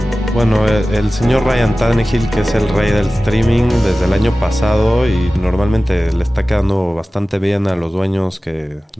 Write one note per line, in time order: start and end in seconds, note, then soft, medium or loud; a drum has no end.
0.00 1.19 G1 medium
0.00 1.21 B2 medium
0.00 1.24 G3 loud
0.00 1.21 A3 medium
0.00 1.22 B3 loud
0.00 1.24 D4 loud
0.00 1.25 F#4 loud
0.00 3.66 F#4 medium
0.00 1.25 A4 loud
0.00 0.60 B4 medium
0.00 high conga medium
0.00 shaker medium
0.12 cross-stick medium
0.12 shaker medium
0.28 cross-stick loud
0.28 shaker medium
0.40 low conga medium
0.40 shaker medium
0.55 cross-stick medium
0.55 high conga medium
0.55 shaker soft
0.67 cross-stick loud
0.67 high conga medium
0.67 shaker medium
0.83 shaker soft
0.95 low conga medium
0.95 shaker medium
1.10 shaker soft
1.22 3.66 E1 medium
1.22 3.68 E3 medium
1.22 2.11 F#3 medium
1.22 3.68 G#3 medium
1.22 2.11 B3 medium
1.22 2.11 D#4 medium
1.22 2.11 E4 medium
1.22 2.11 G#4 medium
1.22 high conga soft
1.22 shaker medium
1.38 shaker soft
1.50 low conga medium
1.50 shaker medium
1.65 high conga medium
1.65 shaker soft
1.77 shaker medium
1.93 cross-stick medium
1.93 high conga medium
1.93 shaker medium
2.05 low conga medium
2.05 shaker medium
2.20 high conga medium
2.20 shaker medium
2.32 2.44 F#3 medium
2.32 2.45 B3 medium
2.32 2.45 D#4 medium
2.32 2.45 E4 medium
2.32 2.45 G#4 medium
2.32 cross-stick medium
2.32 shaker medium
2.47 3.35 F#3 medium
2.47 3.35 B3 medium
2.47 3.15 D#4 medium
2.47 3.15 E4 medium
2.47 3.16 G#4 medium
2.47 cross-stick loud
2.47 shaker soft
2.60 high tom medium
2.60 low conga medium
2.60 shaker medium
2.75 high conga medium
2.75 shaker soft
2.87 mid tom medium
2.87 high conga medium
2.87 shaker medium
3.03 mid tom medium
3.03 shaker soft
3.15 mid tom medium
3.15 low conga medium
3.15 shaker medium
3.30 3.42 D#4 soft
3.30 3.42 B4 medium
3.30 shaker soft
3.42 3.57 F#4 medium
3.42 3.57 D#5 medium
3.42 floor tom medium
3.42 high conga soft
3.42 shaker medium
3.58 3.70 D#4 medium
3.58 3.84 B4 medium
3.58 floor tom medium
3.58 shaker soft
3.68 6.66 B1 loud
3.68 6.66 D#3 medium
3.68 7.35 F#3 medium
3.68 7.36 B3 medium
3.68 6.66 C#4 medium
3.68 7.36 C#4 medium
3.68 7.37 D#4 medium
3.68 6.66 A#4 medium
3.68 kick loud
3.68 crash medium
3.68 high conga medium
3.72 7.38 A#4 medium
5.08 mid tom medium
5.23 floor tom medium
5.35 kick medium